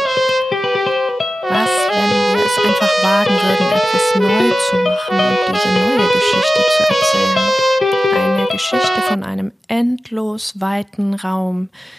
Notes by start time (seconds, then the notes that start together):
0.05 C5 E5
0.17 C5
0.29 C5
0.52 G4
0.64 B4
0.75 G4
0.86 C5
1.09 B4
1.20 E5
1.43 F#4 C5
1.55 E5
1.66 C5
1.78 D5
1.88 G#4 D#5
2.00 B4
2.11 B4
2.34 G#4 B4
2.46 B4
2.58 G#4
2.69 C#5
2.80 D#5
2.92 B4
3.04 D#5
3.26 G#4 B4
3.38 D#5
3.50 B4
3.61 C#5
3.72 A4 D#5
3.83 B4
3.95 B4
4.17 G#4 B4
4.29 A4
4.40 F#4
4.51 C#5
4.75 B4
4.86 D#5
5.08 F#4 B4
5.19 D#5
5.31 B4
5.42 C#5
5.53 G#4 D#5
5.65 B4
5.76 B4
5.98 G#4 B4
6.10 B4
6.22 G#4
6.33 C#5
6.43 D#5
6.56 B4
6.68 D#5
6.90 B4 C#5
7.02 D#5
7.14 B4
7.25 C#5
7.35 C5 E5
7.48 C5
7.59 C5
7.80 G4
7.93 B4
8.04 G4
8.16 C5
8.38 B4
8.50 E5
8.73 F#4 C5
8.84 E5
8.95 C5
9.07 D5